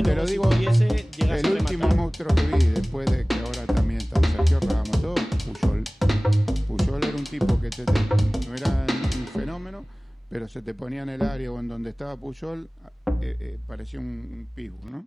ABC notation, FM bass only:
X:1
M:4/4
L:1/16
Q:"Swing 16ths" 1/4=129
K:Ab
V:1 name="FM bass" clef=bass
F,,,3 B,,2 B,,2 B,,, z6 z =D,, | E,,, z2 E,,2 E,,2 E,,,3 B,,,4- B,,, B,,,- | B,,,3 E,,2 E,,2 E,,, B,,, z G,,, z4 z | A,,, z2 A,,2 A,,2 A,,,3 E,,,4- E,,, E,,,- |
E,,,3 A,,2 A,,2 A,,, z2 C,, z4 z | F,,,16 | F,,,16 | B,,,16 |]